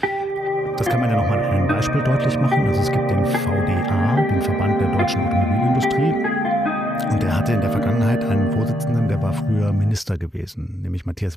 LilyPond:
<<
  \new Staff \with { instrumentName = "Synth texture" } { \time 4/4 \key c \minor \tempo 4 = 145 << { <c' d''>1~ | <c' d''>1~ | <c' d''>1 | r1 |
r1 | r1 | } \\ { <ees' bes'>1~ | <ees' bes'>1 | <aes bes' g''>1 | r1 |
r1 | r1 | } >> }
  \new Staff \with { instrumentName = "Clean electric guitar" } { \time 4/4 \key c \minor g'2 f'2 | ees'2 g'2 | aes'2 g'2 | f'2 g'4 aes'8 f'8 |
ees'2. r4 | r1 | }
  \new Staff \with { instrumentName = "Ambient pad" } { \time 4/4 \key c \minor <c ees bes d''>1~ | <c ees bes d''>1 | <d aes c' g''>1~ | <d aes c' g''>1 |
<c ees bes d''>1~ | <c ees bes d''>1 | }
>>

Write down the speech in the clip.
Das kann man ja nochmal an einem Beispiel deutlich machen. Also es gibt den VDA, den Verband der deutschen Automobilindustrie. Und der hatte in der Vergangenheit einen Vorsitzenden, der war früher Minister gewesen, nämlich Matthias